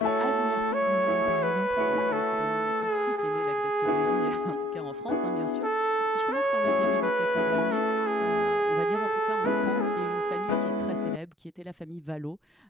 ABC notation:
X:1
M:4/4
L:1/16
Q:"Swing 16ths" 1/4=86
K:F#m
V:1 name="Flugelhorn"
A4 c4 B4 A4 | G2 G12 z2 | A4 c4 B4 A2 G2- | G3 A3 B2 G6 z2 |]
V:2 name="Grand piano"
[A,EFcg]6 [A,EFGc] [A,EFGc] z2 [A,EFGc] [A,EFcg]4- [A,EFcg] | z6 [B,DEFG] [B,DEFG] z4 z [B,DEFG]3 | z6 [A,CEFG] [A,CEFG] z2 [A,CEFG] [A,CEFg]4- [A,CEFg] | z6 [G,B,CEG] [G,B,CEG] z4 [G,B,CEB]4 |]